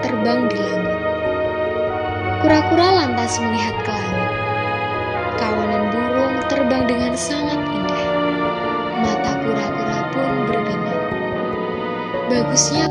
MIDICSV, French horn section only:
0, 0, Header, 1, 2, 480
1, 0, Start_track
1, 0, Key_signature, -6, "minor"
1, 0, Tempo, 913242
1, 39, Time_signature, 4, 2, 24, 8
1, 999, Tempo, 936037
1, 4839, Tempo, 980392
1, 5799, Tempo, 1034483
1, 6502, End_track
2, 0, Start_track
2, 0, Title_t, "French horn section"
2, 0, Program_c, 0, 60
2, 0, Note_on_c, 0, 63, 74
2, 36, Note_on_c, 0, 58, 79
2, 1863, Note_off_c, 0, 58, 0
2, 1863, Note_off_c, 0, 63, 0
2, 1950, Note_on_c, 0, 59, 82
2, 1950, Note_on_c, 0, 63, 88
2, 3856, Note_off_c, 0, 59, 0
2, 3856, Note_off_c, 0, 63, 0
2, 3877, Note_on_c, 0, 62, 92
2, 3879, Note_on_c, 0, 58, 93
2, 4819, Note_off_c, 0, 62, 0
2, 4838, Note_on_c, 0, 63, 79
2, 4839, Note_off_c, 0, 58, 0
2, 4839, Note_on_c, 0, 59, 80
2, 5800, Note_off_c, 0, 59, 0
2, 5804, Note_on_c, 0, 58, 73
2, 6502, Note_off_c, 0, 58, 0
2, 6502, Note_off_c, 0, 63, 0
2, 6502, End_track
0, 0, End_of_file